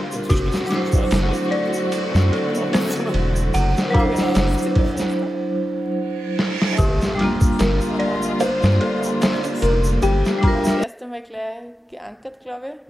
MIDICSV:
0, 0, Header, 1, 9, 480
1, 0, Start_track
1, 0, Tempo, 810811
1, 175, Time_signature, 4, 2, 24, 8
1, 6416, End_track
2, 0, Start_track
2, 0, Title_t, "Synth bell"
2, 0, Program_c, 0, 98
2, 0, Control_c, 0, 64, 127
2, 0, Note_on_c, 0, 67, 72
2, 0, Note_on_c, 0, 72, 70
2, 174, Note_on_c, 0, 66, 102
2, 184, Control_c, 0, 64, 0
2, 185, Note_off_c, 0, 72, 0
2, 188, Note_off_c, 0, 67, 0
2, 298, Control_c, 0, 64, 127
2, 404, Note_off_c, 0, 66, 0
2, 894, Note_on_c, 0, 74, 106
2, 1124, Note_off_c, 0, 74, 0
2, 1376, Note_on_c, 0, 69, 71
2, 1594, Note_off_c, 0, 69, 0
2, 1618, Note_on_c, 0, 72, 74
2, 1846, Note_off_c, 0, 72, 0
2, 2095, Note_on_c, 0, 78, 106
2, 2324, Note_off_c, 0, 78, 0
2, 2333, Note_on_c, 0, 62, 103
2, 2563, Note_off_c, 0, 62, 0
2, 4013, Note_on_c, 0, 67, 100
2, 4024, Control_c, 0, 64, 0
2, 4129, Control_c, 0, 64, 127
2, 4244, Note_off_c, 0, 67, 0
2, 4731, Note_on_c, 0, 74, 101
2, 4963, Note_off_c, 0, 74, 0
2, 5214, Note_on_c, 0, 69, 77
2, 5433, Note_off_c, 0, 69, 0
2, 5453, Note_on_c, 0, 72, 71
2, 5684, Note_off_c, 0, 72, 0
2, 5937, Note_on_c, 0, 79, 106
2, 6166, Note_off_c, 0, 79, 0
2, 6176, Note_on_c, 0, 62, 104
2, 6405, Note_off_c, 0, 62, 0
2, 6416, End_track
3, 0, Start_track
3, 0, Title_t, "Felt piano"
3, 0, Program_c, 1, 0
3, 4494, Note_on_c, 1, 70, 92
3, 4976, Note_on_c, 1, 72, 119
3, 4989, Note_off_c, 1, 70, 0
3, 5432, Note_off_c, 1, 72, 0
3, 5692, Note_on_c, 1, 70, 100
3, 5917, Note_off_c, 1, 70, 0
3, 5933, Note_on_c, 1, 67, 105
3, 6416, Note_off_c, 1, 67, 0
3, 6416, End_track
4, 0, Start_track
4, 0, Title_t, "Vibraphone"
4, 0, Program_c, 2, 11
4, 0, Note_on_c, 2, 55, 80
4, 0, Note_on_c, 2, 62, 75
4, 0, Note_on_c, 2, 65, 75
4, 0, Note_on_c, 2, 70, 97
4, 154, Note_off_c, 2, 55, 0
4, 161, Note_off_c, 2, 62, 0
4, 172, Note_off_c, 2, 65, 0
4, 181, Note_off_c, 2, 70, 0
4, 393, Note_on_c, 2, 54, 73
4, 411, Note_on_c, 2, 62, 69
4, 430, Note_on_c, 2, 64, 66
4, 447, Note_on_c, 2, 72, 82
4, 2298, Note_off_c, 2, 54, 0
4, 2307, Note_off_c, 2, 62, 0
4, 2313, Note_on_c, 2, 54, 86
4, 2317, Note_off_c, 2, 64, 0
4, 2325, Note_off_c, 2, 72, 0
4, 2329, Note_on_c, 2, 62, 75
4, 2347, Note_on_c, 2, 64, 81
4, 2367, Note_on_c, 2, 72, 91
4, 3991, Note_off_c, 2, 54, 0
4, 3999, Note_off_c, 2, 62, 0
4, 4008, Note_off_c, 2, 64, 0
4, 4018, Note_off_c, 2, 72, 0
4, 4231, Note_on_c, 2, 55, 76
4, 4248, Note_on_c, 2, 62, 66
4, 4267, Note_on_c, 2, 65, 68
4, 4285, Note_on_c, 2, 58, 83
4, 6137, Note_off_c, 2, 55, 0
4, 6146, Note_off_c, 2, 62, 0
4, 6148, Note_on_c, 2, 55, 81
4, 6155, Note_off_c, 2, 65, 0
4, 6164, Note_off_c, 2, 58, 0
4, 6164, Note_on_c, 2, 62, 76
4, 6183, Note_on_c, 2, 65, 80
4, 6201, Note_on_c, 2, 70, 90
4, 6416, Note_off_c, 2, 55, 0
4, 6416, Note_off_c, 2, 62, 0
4, 6416, Note_off_c, 2, 65, 0
4, 6416, Note_off_c, 2, 70, 0
4, 6416, End_track
5, 0, Start_track
5, 0, Title_t, "String section"
5, 0, Program_c, 3, 48
5, 0, Note_on_c, 3, 50, 78
5, 0, Note_on_c, 3, 55, 73
5, 0, Note_on_c, 3, 58, 79
5, 0, Note_on_c, 3, 65, 85
5, 153, Note_off_c, 3, 65, 0
5, 154, Note_off_c, 3, 55, 0
5, 154, Note_off_c, 3, 58, 0
5, 157, Note_off_c, 3, 50, 0
5, 172, Note_on_c, 3, 66, 93
5, 173, Note_on_c, 3, 50, 84
5, 175, Note_on_c, 3, 57, 73
5, 176, Note_on_c, 3, 60, 77
5, 3030, Note_off_c, 3, 66, 0
5, 3031, Note_off_c, 3, 50, 0
5, 3031, Note_off_c, 3, 57, 0
5, 3032, Note_off_c, 3, 60, 0
5, 4011, Note_on_c, 3, 55, 79
5, 4013, Note_on_c, 3, 50, 83
5, 4013, Note_on_c, 3, 58, 78
5, 4014, Note_on_c, 3, 65, 92
5, 5915, Note_off_c, 3, 65, 0
5, 5938, Note_on_c, 3, 76, 92
5, 6416, Note_off_c, 3, 50, 0
5, 6416, Note_off_c, 3, 55, 0
5, 6416, Note_off_c, 3, 58, 0
5, 6416, Note_off_c, 3, 76, 0
5, 6416, End_track
6, 0, Start_track
6, 0, Title_t, "Analog synth bass"
6, 0, Program_c, 4, 38
6, 177, Note_on_c, 4, 30, 97
6, 293, Note_off_c, 4, 30, 0
6, 659, Note_on_c, 4, 30, 87
6, 774, Note_off_c, 4, 30, 0
6, 1269, Note_on_c, 4, 42, 86
6, 1363, Note_off_c, 4, 42, 0
6, 1858, Note_on_c, 4, 28, 100
6, 2071, Note_off_c, 4, 28, 0
6, 2096, Note_on_c, 4, 30, 99
6, 2212, Note_off_c, 4, 30, 0
6, 2579, Note_on_c, 4, 30, 86
6, 2693, Note_off_c, 4, 30, 0
6, 4016, Note_on_c, 4, 31, 99
6, 4132, Note_off_c, 4, 31, 0
6, 4498, Note_on_c, 4, 31, 89
6, 4613, Note_off_c, 4, 31, 0
6, 5109, Note_on_c, 4, 43, 90
6, 5203, Note_off_c, 4, 43, 0
6, 5697, Note_on_c, 4, 29, 106
6, 5910, Note_off_c, 4, 29, 0
6, 5935, Note_on_c, 4, 31, 95
6, 6052, Note_off_c, 4, 31, 0
6, 6416, End_track
7, 0, Start_track
7, 0, Title_t, "Impact"
7, 0, Program_c, 5, 103
7, 4014, Note_on_c, 5, 60, 73
7, 5935, Note_off_c, 5, 60, 0
7, 6416, End_track
8, 0, Start_track
8, 0, Title_t, "Reverse cymbal"
8, 0, Program_c, 6, 119
8, 3055, Note_on_c, 6, 60, 81
8, 4015, Note_off_c, 6, 60, 0
8, 6416, End_track
9, 0, Start_track
9, 0, Title_t, "Drums"
9, 69, Note_on_c, 9, 82, 64
9, 129, Note_off_c, 9, 82, 0
9, 175, Note_on_c, 9, 82, 62
9, 177, Note_on_c, 9, 36, 100
9, 177, Note_on_c, 9, 51, 80
9, 234, Note_off_c, 9, 82, 0
9, 236, Note_off_c, 9, 36, 0
9, 236, Note_off_c, 9, 51, 0
9, 309, Note_on_c, 9, 82, 34
9, 319, Note_on_c, 9, 38, 41
9, 368, Note_off_c, 9, 82, 0
9, 378, Note_off_c, 9, 38, 0
9, 418, Note_on_c, 9, 51, 68
9, 426, Note_on_c, 9, 38, 41
9, 477, Note_off_c, 9, 51, 0
9, 486, Note_off_c, 9, 38, 0
9, 546, Note_on_c, 9, 82, 72
9, 549, Note_on_c, 9, 36, 91
9, 605, Note_off_c, 9, 82, 0
9, 608, Note_off_c, 9, 36, 0
9, 656, Note_on_c, 9, 82, 62
9, 657, Note_on_c, 9, 51, 83
9, 665, Note_on_c, 9, 38, 110
9, 715, Note_off_c, 9, 82, 0
9, 716, Note_off_c, 9, 51, 0
9, 724, Note_off_c, 9, 38, 0
9, 790, Note_on_c, 9, 82, 40
9, 849, Note_off_c, 9, 82, 0
9, 899, Note_on_c, 9, 51, 65
9, 958, Note_off_c, 9, 51, 0
9, 1026, Note_on_c, 9, 82, 76
9, 1086, Note_off_c, 9, 82, 0
9, 1135, Note_on_c, 9, 82, 56
9, 1136, Note_on_c, 9, 51, 83
9, 1194, Note_off_c, 9, 82, 0
9, 1195, Note_off_c, 9, 51, 0
9, 1273, Note_on_c, 9, 82, 39
9, 1278, Note_on_c, 9, 38, 56
9, 1332, Note_off_c, 9, 82, 0
9, 1338, Note_off_c, 9, 38, 0
9, 1379, Note_on_c, 9, 51, 69
9, 1439, Note_off_c, 9, 51, 0
9, 1510, Note_on_c, 9, 82, 69
9, 1569, Note_off_c, 9, 82, 0
9, 1617, Note_on_c, 9, 51, 79
9, 1625, Note_on_c, 9, 38, 105
9, 1625, Note_on_c, 9, 82, 57
9, 1676, Note_off_c, 9, 51, 0
9, 1684, Note_off_c, 9, 38, 0
9, 1684, Note_off_c, 9, 82, 0
9, 1748, Note_on_c, 9, 82, 38
9, 1751, Note_on_c, 9, 51, 47
9, 1807, Note_off_c, 9, 82, 0
9, 1810, Note_off_c, 9, 51, 0
9, 1858, Note_on_c, 9, 51, 63
9, 1917, Note_off_c, 9, 51, 0
9, 1989, Note_on_c, 9, 82, 75
9, 2048, Note_off_c, 9, 82, 0
9, 2094, Note_on_c, 9, 82, 60
9, 2098, Note_on_c, 9, 51, 80
9, 2153, Note_off_c, 9, 82, 0
9, 2157, Note_off_c, 9, 51, 0
9, 2231, Note_on_c, 9, 82, 35
9, 2238, Note_on_c, 9, 38, 40
9, 2290, Note_off_c, 9, 82, 0
9, 2297, Note_off_c, 9, 38, 0
9, 2335, Note_on_c, 9, 51, 69
9, 2336, Note_on_c, 9, 36, 95
9, 2394, Note_off_c, 9, 51, 0
9, 2395, Note_off_c, 9, 36, 0
9, 2464, Note_on_c, 9, 82, 72
9, 2476, Note_on_c, 9, 38, 41
9, 2523, Note_off_c, 9, 82, 0
9, 2536, Note_off_c, 9, 38, 0
9, 2575, Note_on_c, 9, 82, 62
9, 2576, Note_on_c, 9, 51, 80
9, 2585, Note_on_c, 9, 38, 108
9, 2634, Note_off_c, 9, 82, 0
9, 2636, Note_off_c, 9, 51, 0
9, 2644, Note_off_c, 9, 38, 0
9, 2709, Note_on_c, 9, 82, 39
9, 2768, Note_off_c, 9, 82, 0
9, 2815, Note_on_c, 9, 36, 94
9, 2815, Note_on_c, 9, 51, 70
9, 2874, Note_off_c, 9, 51, 0
9, 2875, Note_off_c, 9, 36, 0
9, 2944, Note_on_c, 9, 82, 82
9, 2956, Note_on_c, 9, 38, 38
9, 3003, Note_off_c, 9, 82, 0
9, 3016, Note_off_c, 9, 38, 0
9, 3782, Note_on_c, 9, 38, 60
9, 3842, Note_off_c, 9, 38, 0
9, 3917, Note_on_c, 9, 38, 70
9, 3976, Note_off_c, 9, 38, 0
9, 4013, Note_on_c, 9, 82, 56
9, 4015, Note_on_c, 9, 36, 105
9, 4015, Note_on_c, 9, 51, 87
9, 4072, Note_off_c, 9, 82, 0
9, 4074, Note_off_c, 9, 36, 0
9, 4075, Note_off_c, 9, 51, 0
9, 4151, Note_on_c, 9, 82, 33
9, 4158, Note_on_c, 9, 38, 38
9, 4211, Note_off_c, 9, 82, 0
9, 4217, Note_off_c, 9, 38, 0
9, 4257, Note_on_c, 9, 51, 69
9, 4265, Note_on_c, 9, 38, 43
9, 4316, Note_off_c, 9, 51, 0
9, 4325, Note_off_c, 9, 38, 0
9, 4387, Note_on_c, 9, 36, 98
9, 4387, Note_on_c, 9, 82, 72
9, 4446, Note_off_c, 9, 36, 0
9, 4446, Note_off_c, 9, 82, 0
9, 4495, Note_on_c, 9, 51, 80
9, 4495, Note_on_c, 9, 82, 65
9, 4503, Note_on_c, 9, 38, 109
9, 4554, Note_off_c, 9, 51, 0
9, 4554, Note_off_c, 9, 82, 0
9, 4562, Note_off_c, 9, 38, 0
9, 4624, Note_on_c, 9, 82, 46
9, 4683, Note_off_c, 9, 82, 0
9, 4735, Note_on_c, 9, 51, 71
9, 4794, Note_off_c, 9, 51, 0
9, 4868, Note_on_c, 9, 82, 84
9, 4928, Note_off_c, 9, 82, 0
9, 4973, Note_on_c, 9, 82, 73
9, 4974, Note_on_c, 9, 51, 86
9, 5032, Note_off_c, 9, 82, 0
9, 5034, Note_off_c, 9, 51, 0
9, 5106, Note_on_c, 9, 82, 35
9, 5115, Note_on_c, 9, 38, 56
9, 5166, Note_off_c, 9, 82, 0
9, 5174, Note_off_c, 9, 38, 0
9, 5214, Note_on_c, 9, 51, 68
9, 5273, Note_off_c, 9, 51, 0
9, 5348, Note_on_c, 9, 82, 83
9, 5407, Note_off_c, 9, 82, 0
9, 5456, Note_on_c, 9, 82, 63
9, 5457, Note_on_c, 9, 51, 80
9, 5465, Note_on_c, 9, 38, 114
9, 5515, Note_off_c, 9, 82, 0
9, 5516, Note_off_c, 9, 51, 0
9, 5524, Note_off_c, 9, 38, 0
9, 5588, Note_on_c, 9, 51, 47
9, 5589, Note_on_c, 9, 82, 43
9, 5647, Note_off_c, 9, 51, 0
9, 5648, Note_off_c, 9, 82, 0
9, 5697, Note_on_c, 9, 51, 67
9, 5756, Note_off_c, 9, 51, 0
9, 5827, Note_on_c, 9, 82, 81
9, 5886, Note_off_c, 9, 82, 0
9, 5933, Note_on_c, 9, 82, 60
9, 5935, Note_on_c, 9, 51, 79
9, 5993, Note_off_c, 9, 82, 0
9, 5994, Note_off_c, 9, 51, 0
9, 6067, Note_on_c, 9, 82, 36
9, 6076, Note_on_c, 9, 38, 43
9, 6127, Note_off_c, 9, 82, 0
9, 6136, Note_off_c, 9, 38, 0
9, 6172, Note_on_c, 9, 51, 69
9, 6175, Note_on_c, 9, 36, 92
9, 6231, Note_off_c, 9, 51, 0
9, 6234, Note_off_c, 9, 36, 0
9, 6301, Note_on_c, 9, 82, 82
9, 6314, Note_on_c, 9, 38, 44
9, 6360, Note_off_c, 9, 82, 0
9, 6373, Note_off_c, 9, 38, 0
9, 6416, End_track
0, 0, End_of_file